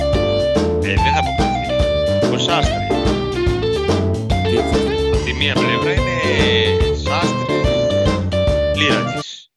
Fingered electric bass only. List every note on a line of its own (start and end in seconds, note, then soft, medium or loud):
0.00 0.12 C#2 medium
0.13 0.37 G1 medium
0.40 0.53 C2 medium
0.55 0.79 E2 medium
0.81 0.95 G2 medium
0.96 1.21 E2 medium
1.23 1.37 C2 medium
1.38 1.62 B1 medium
1.66 1.79 B1 medium
1.80 2.04 D2 medium
2.08 2.21 G2 medium
2.22 2.46 B2 loud
2.49 2.62 D3 medium
2.63 2.87 G1 medium
2.90 3.04 C2 medium
3.05 3.29 B1 medium
3.32 3.46 B1 medium
3.46 3.71 A1 medium
3.73 3.87 D2 medium
3.88 4.12 F#2 loud
4.14 4.29 A2 medium
4.29 4.54 F#2 medium
4.57 4.71 D2 medium
4.72 4.96 C#2 medium
4.98 5.12 C#2 medium
5.14 5.38 D2 medium
5.40 5.54 G2 medium
5.55 5.79 B2 medium
5.81 5.96 D3 medium
5.97 6.21 B2 medium
6.23 6.37 G2 medium
6.38 6.63 F#2 medium
6.65 6.79 F#2 medium
6.80 7.05 D2 medium
7.06 7.21 G2 medium
7.22 7.46 B2 medium
7.49 7.63 D3 medium
7.64 7.88 B2 medium
7.90 8.04 G2 medium
8.06 8.30 F#2 medium
8.32 8.46 F#2 medium
8.47 8.72 D2 medium
8.73 8.88 G2 medium
8.88 9.13 B2 medium
9.15 9.23 D3 medium